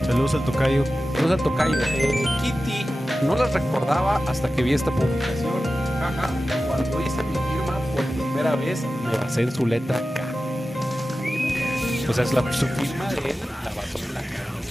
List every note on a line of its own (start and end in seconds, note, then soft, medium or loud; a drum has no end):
0.00 0.51 C2 loud
0.00 0.52 C3 medium
0.00 0.10 D#3 medium
0.00 0.31 G3 medium
0.00 5.60 G3 medium
0.00 1.42 A#3 medium
0.00 0.12 C4 medium
0.00 0.54 C4 loud
0.00 5.60 C4 medium
0.00 2.40 D#4 medium
0.00 5.60 D#4 medium
0.00 1.36 F4 medium
0.00 0.32 A#4 medium
0.00 0.11 C5 loud
0.00 0.75 C5 medium
0.00 5.60 C5 medium
0.00 0.30 D#5 medium
0.00 1.47 D#5 medium
0.00 0.50 F5 loud
0.04 closed hi-hat medium
0.11 0.74 D#3 loud
0.11 0.54 C4 medium
0.11 0.53 C5 medium
0.11 closed hi-hat medium
0.32 0.95 G3 medium
0.32 0.53 F5 medium
0.54 1.15 C2 loud
0.54 1.59 C3 medium
0.54 1.39 C4 medium
0.54 1.38 C5 loud
0.54 0.94 G5 loud
0.54 closed hi-hat medium
0.75 1.81 D#3 medium
0.86 closed hi-hat medium
0.96 2.01 G3 medium
1.18 1.28 C3 loud
1.18 2.24 C4 loud
1.18 cross-stick loud
1.18 clap medium
1.18 closed hi-hat medium
1.28 1.51 C2 loud
1.38 2.03 C4 medium
1.38 2.02 C5 medium
1.38 2.24 C5 medium
1.38 closed hi-hat medium
1.49 1.60 C3 loud
1.60 1.70 A#1 loud
1.60 2.23 C3 medium
1.60 4.82 A#3 medium
1.60 3.72 A#4 medium
1.60 2.20 D#5 medium
1.60 closed hi-hat medium
1.71 2.15 A#1 loud
1.81 2.24 D#3 medium
1.81 clap loud
1.81 closed hi-hat medium
1.89 closed hi-hat medium
1.96 closed hi-hat medium
2.02 2.24 G3 medium
2.02 3.52 C4 medium
2.02 3.52 C5 medium
2.02 closed hi-hat medium
2.10 2.23 C3 loud
2.10 closed hi-hat medium
2.17 closed hi-hat medium
2.24 2.65 C2 loud
2.24 3.29 C3 medium
2.24 4.77 F4 medium
2.24 3.90 F5 loud
2.24 3.05 G5 loud
2.24 closed hi-hat medium
2.45 3.50 D#3 medium
2.45 closed hi-hat medium
2.67 3.72 G3 medium
2.88 3.08 C3 loud
2.88 3.94 C4 loud
2.88 closed hi-hat medium
3.09 5.80 D#4 medium
3.09 4.15 C5 loud
3.09 4.87 D#5 medium
3.09 3.29 F5 medium
3.09 clap loud
3.09 closed hi-hat medium
3.30 3.64 C2 loud
3.30 3.93 C3 medium
3.30 3.70 D#5 medium
3.30 closed hi-hat soft
3.38 closed hi-hat medium
3.45 closed hi-hat medium
3.51 4.15 D#3 loud
3.51 3.94 C4 medium
3.51 3.94 C5 medium
3.51 closed hi-hat medium
3.62 3.72 D#3 loud
3.73 4.35 G3 medium
3.73 3.93 F5 loud
3.94 4.56 C2 loud
3.94 5.00 C3 medium
3.94 4.80 C4 medium
3.94 4.79 C5 loud
3.94 4.34 G5 loud
3.94 closed hi-hat medium
4.16 5.21 D#3 medium
4.26 closed hi-hat medium
4.36 5.42 G3 medium
4.58 4.68 C2 loud
4.58 5.64 C4 medium
4.58 cross-stick loud
4.58 closed hi-hat medium
4.69 4.99 C2 loud
4.79 5.44 C4 medium
4.79 5.64 C5 medium
4.79 5.43 C5 medium
4.79 closed hi-hat medium
5.01 5.11 C2 loud
5.01 5.63 C3 medium
5.01 8.23 A#3 medium
5.01 7.13 A#4 medium
5.01 5.61 F5 medium
5.01 closed hi-hat medium
5.11 5.34 C2 loud
5.22 5.64 D#3 loud
5.22 clap loud
5.22 closed hi-hat medium
5.29 5.43 D#2 loud
5.29 closed hi-hat medium
5.36 closed hi-hat soft
5.43 5.64 G3 medium
5.43 6.93 C4 medium
5.43 6.92 C5 loud
5.64 6.09 C2 loud
5.64 6.70 C3 medium
5.64 9.02 G3 medium
5.64 9.02 C4 medium
5.64 9.02 D#4 medium
5.64 8.17 F4 medium
5.64 9.01 C5 medium
5.64 7.31 F5 loud
5.64 6.46 G5 loud
5.64 closed hi-hat medium
5.86 6.91 D#3 medium
5.86 closed hi-hat medium
6.07 6.19 A#1 loud
6.07 7.12 G3 medium
6.18 6.28 C2 loud
6.28 6.51 C2 loud
6.28 7.35 C4 loud
6.28 closed hi-hat medium
6.49 6.62 C3 loud
6.49 9.21 D#4 medium
6.49 7.56 C5 medium
6.49 8.28 D#5 medium
6.49 6.70 F5 medium
6.49 clap loud
6.49 closed hi-hat medium
6.60 6.70 C2 loud
6.71 7.32 C2 loud
6.71 7.33 C3 medium
6.71 7.11 D#5 medium
6.71 closed hi-hat soft
6.78 closed hi-hat medium
6.85 closed hi-hat medium
6.92 7.55 D#3 medium
6.92 7.35 C4 medium
6.92 7.34 C5 medium
6.92 closed hi-hat medium
7.13 7.76 G3 medium
7.13 7.34 F5 medium
7.34 7.96 C2 loud
7.34 8.39 C3 medium
7.34 8.20 C4 medium
7.34 8.19 C5 loud
7.34 7.75 G5 loud
7.34 closed hi-hat medium
7.56 8.62 D#3 medium
7.67 closed hi-hat medium
7.77 8.82 G3 medium
7.98 8.09 C3 loud
7.98 9.05 C4 loud
7.98 cross-stick loud
7.98 clap medium
7.98 closed hi-hat medium
8.09 8.20 C2 loud
8.19 8.84 C4 medium
8.19 8.83 C5 medium
8.19 9.05 C5 medium
8.41 9.04 C3 medium
8.41 11.63 A#3 medium
8.41 10.53 A#4 medium
8.41 9.01 D#5 medium
8.63 9.05 D#3 medium
8.83 9.05 G3 medium
8.83 10.33 C4 medium
8.83 10.32 C5 medium
9.05 10.10 C3 medium
9.05 13.15 G3 medium
9.05 13.15 C4 medium
9.05 12.42 D#4 medium
9.05 11.58 F4 medium
9.05 12.42 C5 medium
9.05 10.71 F5 loud
9.26 10.31 D#3 medium
9.48 10.52 G3 medium
9.69 10.75 C4 medium
9.90 12.61 D#4 medium
9.90 10.96 C5 medium
9.90 11.68 D#5 medium
10.11 10.74 C3 medium
10.32 10.96 D#3 medium
10.32 10.75 C4 medium
10.32 10.74 C5 medium
10.54 11.16 G3 medium
10.75 11.81 C3 medium
10.75 11.61 C4 medium
10.75 11.60 C5 loud
10.97 12.02 D#3 medium
11.17 12.23 G3 medium
11.39 12.45 C4 medium
11.60 12.25 C4 medium
11.60 12.45 C5 medium
11.60 12.24 C5 medium
11.82 12.44 C3 medium
11.82 13.15 A#3 medium
11.82 13.15 A#4 medium
12.03 12.45 D#3 medium
12.24 12.45 G3 medium
12.24 13.15 C4 medium
12.24 13.15 C5 medium
12.45 13.15 C3 medium
12.45 13.15 D#4 medium
12.45 13.15 F4 medium
12.45 13.15 C5 medium
12.45 13.15 F5 loud
12.66 13.15 D#3 medium
12.88 13.15 G3 medium
13.09 13.15 C4 medium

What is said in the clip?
saludos al tocayo. Saludos al tocayo. Eh, Kitty no las recordaba hasta que vi esta publicación. Jaja. Cuando hice mi firma por primera vez, me basé en su letra K. O sea, es la, su firma de él la basó en la K.